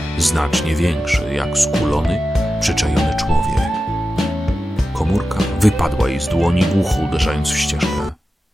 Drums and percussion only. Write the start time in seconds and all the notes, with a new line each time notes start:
0.53 snare, closed hi-hat
1.14 kick, closed hi-hat
1.74 snare, closed hi-hat
2.05 kick
2.35 kick, closed hi-hat
2.96 snare, closed hi-hat
3.57 kick, closed hi-hat
3.73 snare
4.18 snare, closed hi-hat
4.48 kick
4.79 kick, closed hi-hat
5.40 snare, closed hi-hat
6.00 kick, closed hi-hat
6.61 snare, closed hi-hat
6.91 kick
7.21 kick, closed hi-hat
7.82 snare, closed hi-hat